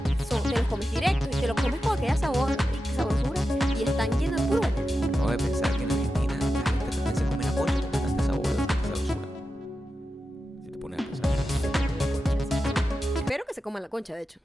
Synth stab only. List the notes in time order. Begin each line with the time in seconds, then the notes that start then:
3.10 G#3 C#4 C#5
3.50 G#3 C#4 C#5
3.86 G#3 C#4 C#5
4.12 G#3 C#4 C#5
4.37 G#3 C#4 E5
4.77 G#3 C#4 C#5
5.14 G#3 C#4 C#5
5.53 G#3 C#4 C#5
5.90 G#3 C#4 C#5
6.15 G#3 C#4 C#5
6.41 G#3 C#4 E5
6.80 G#3 C#4 C#5
7.17 G#3 C#4 C#5
7.57 G#3 C#4 C#5
7.93 G#3 C#4 C#5
8.19 G#3 C#4 C#5
8.44 G#3 C#4 E5
8.84 G#3 C#4 C#5
11.24 G#3 C#4 C#5
11.63 G#3 C#4 C#5
12.00 G#3 C#4 C#5
12.26 G#3 C#4 C#5
12.51 G#3 C#4 E5
12.90 G#3 C#4 C#5